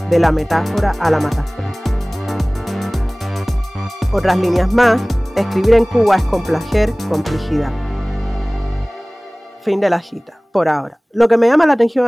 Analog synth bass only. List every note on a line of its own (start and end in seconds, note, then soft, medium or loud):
0.00 0.25 G2 medium
0.24 0.46 G1 medium
0.50 0.73 G2 medium
0.78 0.90 G1 medium
1.04 1.27 G2 loud
1.32 1.44 G1 medium
1.59 1.71 G2 medium
1.86 2.14 G1 loud
2.13 2.41 G2 medium
2.40 2.62 G1 medium
2.67 2.89 G2 loud
2.94 3.06 G1 medium
3.21 3.43 G2 loud
3.48 3.60 G1 medium
3.75 3.87 G2 medium
4.02 4.30 G1 medium
4.29 4.58 G2 medium
4.56 4.78 G1 medium
4.83 5.05 G2 medium
5.10 5.22 G1 medium
5.37 5.59 G2 medium
5.64 5.76 G1 medium
5.91 6.03 G2 medium
6.18 6.46 G1 medium
6.45 6.57 G2 medium
6.60 6.70 G1 soft
6.72 6.94 G1 medium
6.99 7.21 G2 medium
7.26 8.84 G1 medium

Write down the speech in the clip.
de la metáfora a la matazón. Otras líneas más, escribir en Cuba es complacer, complicidad. Fin de la cita, por ahora. Lo que me llama la atención